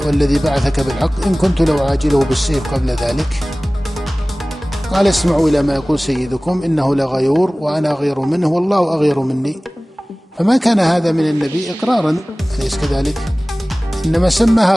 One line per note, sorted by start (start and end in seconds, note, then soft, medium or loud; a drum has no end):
0.00 0.13 G#1 medium
0.00 5.43 G2 medium
0.00 5.43 D3 medium
0.00 closed hi-hat medium
0.00 ride soft
0.00 tambourine soft
0.13 0.19 G#3 medium
0.13 kick loud
0.13 closed hi-hat medium
0.13 ride medium
0.13 tambourine soft
0.24 0.34 G#1 medium
0.24 0.33 G#3 medium
0.24 tambourine soft
0.35 0.45 G#1 loud
0.35 0.41 G#3 loud
0.35 cross-stick loud
0.35 snare medium
0.35 open hi-hat loud
0.35 ride medium
0.35 tambourine medium
0.46 0.57 G#1 medium
0.46 0.50 G#3 loud
0.46 0.56 B3 medium
0.46 0.56 D#4 medium
0.46 0.56 G#4 medium
0.46 closed hi-hat medium
0.46 tambourine soft
0.57 0.63 A#3 medium
0.57 kick loud
0.57 snare loud
0.57 clap loud
0.57 closed hi-hat medium
0.57 ride medium
0.57 tambourine soft
0.68 0.78 G#1 medium
0.68 0.74 G#3 loud
0.68 tambourine soft
0.79 0.89 G#1 loud
0.79 0.88 G#3 medium
0.79 open hi-hat loud
0.79 ride medium
0.79 tambourine medium
0.90 1.00 G#1 medium
0.90 0.99 B3 medium
0.90 0.99 D#4 medium
0.90 0.99 G#4 medium
0.90 0.96 G#4 medium
0.90 cross-stick loud
0.90 closed hi-hat medium
0.90 tambourine soft
1.01 1.07 B3 medium
1.01 kick loud
1.01 closed hi-hat medium
1.01 ride medium
1.01 tambourine soft
1.12 1.22 G#1 medium
1.12 snare soft
1.12 tambourine soft
1.23 1.33 G#1 loud
1.23 1.29 G#4 medium
1.23 clap medium
1.23 open hi-hat loud
1.23 ride medium
1.23 tambourine medium
1.34 1.44 G#1 medium
1.34 1.37 G#3 medium
1.34 closed hi-hat medium
1.34 tambourine soft
1.44 kick loud
1.44 snare loud
1.44 clap loud
1.44 closed hi-hat medium
1.44 ride medium
1.44 tambourine soft
1.55 1.66 G#1 medium
1.55 tambourine soft
1.66 1.77 G#1 loud
1.66 1.76 G#3 medium
1.66 1.76 B3 loud
1.66 1.76 D#4 medium
1.66 1.76 G#4 loud
1.66 open hi-hat loud
1.66 ride medium
1.66 tambourine medium
1.77 1.88 G#1 medium
1.77 closed hi-hat medium
1.77 tambourine soft
1.88 1.95 G#3 medium
1.88 kick loud
1.88 closed hi-hat medium
1.88 ride medium
1.88 tambourine soft
1.99 2.10 G#1 medium
1.99 2.09 G#3 medium
1.99 tambourine soft
2.10 2.21 G#1 loud
2.10 2.16 G#3 loud
2.10 cross-stick medium
2.10 open hi-hat loud
2.10 ride medium
2.10 tambourine medium
2.21 2.32 G#1 medium
2.21 2.25 G#3 loud
2.21 2.31 B3 medium
2.21 2.31 D#4 medium
2.21 2.31 G#4 medium
2.21 closed hi-hat medium
2.21 tambourine soft
2.32 2.38 A#3 medium
2.32 kick loud
2.32 snare loud
2.32 clap loud
2.32 closed hi-hat medium
2.32 ride medium
2.32 tambourine soft
2.43 2.53 G#1 medium
2.43 2.49 G#3 loud
2.43 ride soft
2.43 tambourine soft
2.54 2.64 G#1 loud
2.54 2.63 G#3 medium
2.54 open hi-hat loud
2.54 ride medium
2.54 tambourine medium
2.65 2.76 G#1 medium
2.65 2.74 B3 medium
2.65 2.74 D#4 medium
2.65 2.71 G#4 medium
2.65 2.74 G#4 medium
2.65 cross-stick medium
2.65 closed hi-hat medium
2.65 tambourine soft
2.76 2.82 B3 medium
2.76 kick loud
2.76 closed hi-hat medium
2.76 ride medium
2.76 tambourine soft
2.87 2.97 G#1 medium
2.87 snare soft
2.87 tambourine soft
2.98 3.08 G#1 loud
2.98 3.04 G#4 loud
2.98 open hi-hat loud
2.98 ride medium
2.98 tambourine medium
3.09 3.19 G#1 medium
3.09 3.12 G#3 medium
3.09 closed hi-hat medium
3.09 ride soft
3.09 tambourine soft
3.20 kick loud
3.20 snare loud
3.20 clap loud
3.20 closed hi-hat medium
3.20 open hi-hat medium
3.20 tambourine soft
3.31 3.41 G#1 medium
3.31 tambourine soft
3.41 3.52 G#1 loud
3.41 3.51 G#3 medium
3.41 3.51 B3 loud
3.41 3.51 D#4 medium
3.41 3.51 G#4 loud
3.41 open hi-hat loud
3.41 ride medium
3.41 tambourine medium
3.52 3.63 G#1 medium
3.52 closed hi-hat medium
3.52 ride soft
3.52 tambourine soft
3.63 3.70 G#3 medium
3.63 kick loud
3.63 closed hi-hat medium
3.63 ride loud
3.63 tambourine soft
3.74 3.85 G#1 medium
3.74 3.84 G#3 medium
3.74 tambourine soft
3.85 3.96 G#1 loud
3.85 3.92 G#3 loud
3.85 cross-stick medium
3.85 snare loud
3.85 open hi-hat loud
3.85 ride medium
3.85 tambourine medium
3.96 4.07 G#1 medium
3.96 4.00 G#3 loud
3.96 4.06 B3 medium
3.96 4.06 D#4 medium
3.96 4.06 G#4 medium
3.96 closed hi-hat medium
3.96 tambourine soft
4.07 4.14 A#3 medium
4.07 kick loud
4.07 clap loud
4.07 closed hi-hat medium
4.07 ride medium
4.07 tambourine soft
4.18 4.28 G#1 medium
4.18 4.24 G#3 loud
4.18 snare loud
4.18 ride medium
4.18 tambourine soft
4.29 4.40 G#1 loud
4.29 4.39 G#3 medium
4.29 open hi-hat loud
4.29 tambourine medium
4.40 4.51 G#1 medium
4.40 4.50 B3 medium
4.40 4.50 D#4 medium
4.40 4.46 G#4 medium
4.40 4.50 G#4 medium
4.40 cross-stick medium
4.40 closed hi-hat medium
4.40 ride medium
4.40 tambourine soft
4.51 4.57 B3 medium
4.51 snare loud
4.51 closed hi-hat medium
4.51 ride medium
4.51 tambourine soft
4.62 4.72 G#1 medium
4.62 cross-stick medium
4.62 tambourine soft
4.73 4.83 G#1 loud
4.73 4.79 G#3 medium
4.73 cross-stick medium
4.73 clap medium
4.73 open hi-hat loud
4.73 ride medium
4.73 tambourine medium
4.84 4.95 G#1 medium
4.84 4.90 A#3 loud
4.84 closed hi-hat medium
4.84 tambourine soft
4.95 5.01 G#3 medium
4.95 snare loud
4.95 clap loud
4.95 closed hi-hat medium
4.95 ride medium
4.95 tambourine soft
5.06 5.16 G#1 medium
5.06 5.15 B3 medium
5.06 5.15 D#4 medium
5.06 5.15 F4 medium
5.06 5.15 G#4 medium
5.06 snare loud
5.06 ride medium
5.06 tambourine soft
5.17 5.27 G#1 loud
5.17 5.26 B3 medium
5.17 5.26 D#4 medium
5.17 5.20 F4 loud
5.17 5.26 G#4 medium
5.17 snare loud
5.17 open hi-hat loud
5.17 ride medium
5.17 tambourine medium
5.28 5.38 G#1 medium
5.28 5.37 G#3 loud
5.28 cross-stick medium
5.28 snare loud
5.28 closed hi-hat medium
5.28 ride medium
5.28 tambourine soft
5.39 5.45 G3 medium
5.39 crash medium
5.39 impact medium
5.50 5.59 G3 medium
5.60 5.67 G3 medium
5.60 cross-stick medium
5.72 5.75 G3 loud
5.82 5.89 A3 medium
5.93 6.00 G3 loud
6.04 6.14 G3 medium
6.15 6.22 G4 medium
6.15 cross-stick medium
6.26 6.33 A#3 medium
6.48 6.54 G4 loud
6.59 6.63 G3 medium
6.92 7.01 G3 medium
7.14 7.20 G3 medium
7.25 7.34 G3 medium
7.36 7.42 G3 loud
7.36 cross-stick medium
7.47 7.50 G3 loud
7.58 7.64 A3 medium
7.69 7.75 G3 loud
7.79 7.89 G3 medium
7.90 7.97 G4 medium
7.90 cross-stick medium
8.01 8.08 A#3 medium
8.23 8.30 G4 medium
8.34 8.38 G3 medium
8.67 8.77 G3 medium
8.89 8.95 G3 medium
9.00 9.09 G3 medium
9.11 9.17 G3 medium
9.11 cross-stick medium
9.22 9.26 G3 loud
9.33 9.39 A3 medium
9.44 9.50 G3 loud
9.55 9.64 G3 medium
9.66 9.72 G4 medium
9.66 cross-stick loud
9.77 9.83 A#3 medium
9.98 10.05 G4 loud
10.09 10.13 G3 medium
10.42 10.52 G3 medium
10.64 10.70 G3 medium
10.64 noise sweep medium
10.75 10.85 G3 medium
10.86 10.92 G3 loud
10.86 cross-stick medium
10.97 11.01 G3 loud
11.08 11.14 A3 medium
11.19 11.25 G3 loud
11.30 11.39 G3 medium
11.41 11.47 G4 medium
11.41 cross-stick loud
11.52 11.58 A#3 medium
11.74 11.80 A3 medium
11.85 11.88 G3 medium
12.17 12.21 G3 loud
12.28 12.32 A3 loud
12.39 12.46 G3 medium
12.39 kick loud
12.39 closed hi-hat medium
12.39 crash loud
12.39 ride medium
12.39 tambourine soft
12.39 impact medium
12.50 12.61 G1 medium
12.50 12.60 G3 medium
12.50 tambourine soft
12.61 12.72 G1 loud
12.61 12.68 G3 loud
12.61 open hi-hat loud
12.61 ride medium
12.61 tambourine medium
12.72 12.83 G1 medium
12.72 12.76 G3 loud
12.72 12.82 A#3 medium
12.72 12.82 D4 medium
12.72 12.82 G4 medium
12.72 closed hi-hat medium
12.72 tambourine soft
12.83 12.89 A3 medium
12.83 kick loud
12.83 snare loud
12.83 clap loud
12.83 closed hi-hat medium
12.83 ride medium
12.83 tambourine soft
12.94 13.04 G1 medium
12.94 13.00 G3 loud
12.94 ride soft
12.94 tambourine soft
13.05 13.15 G1 loud
13.05 13.14 G3 medium
13.05 open hi-hat loud
13.05 ride medium
13.05 tambourine medium
13.16 13.27 G1 medium
13.16 13.26 A#3 medium
13.16 13.26 D4 medium
13.16 13.22 G4 medium
13.16 13.26 G4 medium
13.16 cross-stick medium
13.16 closed hi-hat medium
13.16 tambourine soft
13.27 13.33 A#3 medium
13.27 kick loud
13.27 closed hi-hat medium
13.27 ride medium
13.27 tambourine soft
13.38 13.48 G1 medium
13.38 snare soft
13.38 tambourine soft
13.49 13.59 G1 loud
13.49 13.55 G4 loud
13.49 open hi-hat loud
13.49 ride medium
13.49 tambourine medium
13.60 13.71 G1 medium
13.60 13.64 G3 medium
13.60 closed hi-hat medium
13.60 ride soft
13.60 tambourine soft
13.71 kick loud
13.71 snare loud
13.71 clap loud
13.71 closed hi-hat medium
13.71 open hi-hat medium
13.71 tambourine soft
13.82 13.92 G1 medium
13.82 13.91 A#3 medium
13.82 13.91 D4 medium
13.82 13.91 G4 medium
13.82 cross-stick medium
13.82 tambourine soft
13.93 14.03 G1 loud
13.93 14.02 G3 medium
13.93 14.02 A#3 medium
13.93 14.02 D4 medium
13.93 14.02 G4 medium
13.93 open hi-hat loud
13.93 ride medium
13.93 tambourine medium
14.04 14.14 G1 medium
14.04 closed hi-hat medium
14.04 ride soft
14.04 tambourine soft
14.15 14.21 G3 medium
14.15 kick loud
14.15 closed hi-hat medium
14.15 ride medium
14.15 tambourine soft
14.25 14.36 G1 medium
14.25 14.35 G3 medium
14.25 tambourine soft
14.36 14.47 G1 loud
14.36 14.43 G3 medium
14.36 snare medium
14.36 open hi-hat loud
14.36 ride medium
14.36 tambourine medium
14.47 14.57 G1 medium
14.47 14.51 G3 loud
14.47 14.57 A#3 medium
14.47 14.57 D4 medium
14.47 14.57 G4 medium
14.47 closed hi-hat medium
14.47 tambourine soft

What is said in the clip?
والذي بعثك بالحق إن كنت لو عاجله بالسيف قبل ذلك. قال اسمعوا إلى ما يقول سيدكم إنه لغيور وأنا أغير منه والله أغير مني. فما كان هذا من النبي إقرارا أليس كذلك؟ إنما سماها